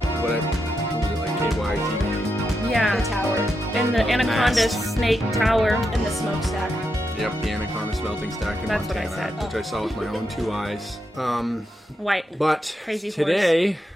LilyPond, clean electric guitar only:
\new Staff \with { instrumentName = "Clean electric guitar" } { \time 4/4 \key ees \dorian \tempo 4 = 122 <ges des' f' bes'>16 r8 <ges des' f' bes'>16 r16 <ges des' f' bes'>16 <ges des' f' bes'>16 r8. <ges des' f' bes'>16 r8 <ges des' f' bes'>16 <ges des' f' c''>16 r16 | <aes c' ges' bes'>16 r8 <aes c' ges' bes'>16 r16 <aes c' ges' bes'>16 <aes c' ges' bes'>16 r8. <aes c' ges' bes'>16 r8 <aes c' ges' bes'>16 <aes c' ges' c''>16 r16 | <aes c' ges' bes'>16 r8 <aes c' ges' bes'>16 r16 <aes c' ges' bes'>16 <aes c' ges' bes'>16 r8. <aes c' ges' bes'>16 r8 <aes c' ges' bes'>16 <aes c' ges' c''>16 r16 | <ges des' f' bes'>16 r8 <ges des' f' bes'>16 r16 <ges des' f' bes'>16 <ges des' f' bes'>16 r8. <ges des' f' bes'>16 r8 <ges des' f' bes'>16 <ges des' f' c''>16 r16 |
<ges des' f' bes'>16 r8 <ges des' f' bes'>16 r16 <ges des' f' bes'>16 <ges des' f' bes'>16 r8. <ges des' f' bes'>16 r8 <ges des' f' bes'>16 <ges des' f' c''>16 r16 | <ges c' ees' bes'>16 r8 <ges c' ees' bes'>16 r16 <ges c' ees' bes'>16 <ges c' ees' bes'>16 r8. <ges c' ees' bes'>16 r8. <ges c' ees' c''>16 r16 | <ges c' ees' bes'>16 r8 <ges c' ees' bes'>16 r16 <ges c' ees' bes'>16 <ges c' ees' bes'>16 r8. <ges c' ees' bes'>16 r8 <ges c' ees' bes'>16 <ges c' ees' c''>16 r16 | }